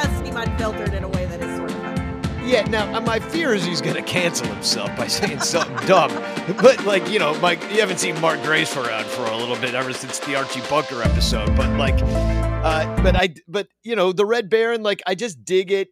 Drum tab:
CC |----------------|----------------|----------------|----------------|
HH |x-x-x-x-x-x-x-x-|x-x-x-x-x-x-x-x-|x-x-x-x-x-x-x-x-|x-x-x-x-x-x-x-x-|
CP |----------------|----------------|----------------|----------------|
SD |o---o---o---o---|o-o-o-o-o-o-o-o-|o-o-o-o-o-o-o-o-|oooooooooooooooo|
BD |o--o--o-o-----o-|o--o--o---------|o--o--o-o-----o-|o--o--o---------|

CC |----------------|x---------------|
HH |x-x-x-x-x-x-x-x-|x-x-x-x-x-x-x-x-|
CP |----------------|----x-------x---|
SD |oooooooooooooo--|----------------|
BD |o--o--o-o-------|o--o--o---------|